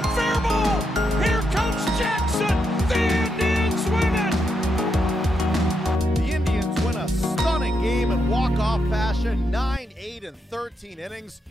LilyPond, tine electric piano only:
\new Staff \with { instrumentName = "Tine electric piano" } { \time 4/4 \key bes \minor \tempo 4 = 98 <aes c' ees' aes'>8 r16 <aes c' ees' aes'>8 r16 <aes c' ees' aes'>8. r16 <aes c' ees' aes'>8. r8 <aes c' ees' aes'>16 | <ges bes ees' ges'>8 r16 <ges bes ees' ges'>8 r16 <ges bes ees' ges'>8. r16 <ges bes ees' ges'>8. r8 <ges bes ees' aes'>16 | <ges bes ees' ges'>8 r16 <ges bes ees' ges'>8 r16 <ges bes ees' ges'>8. r16 <ges bes ees' ges'>8. r8 <ges bes ees' ges'>16 | <f bes des' f'>1 | }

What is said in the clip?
Fair ball. Here comes Jackson. The Indians win it. The Indians win a stunning game in walk-off fashion, 9, 8, and 13 innings.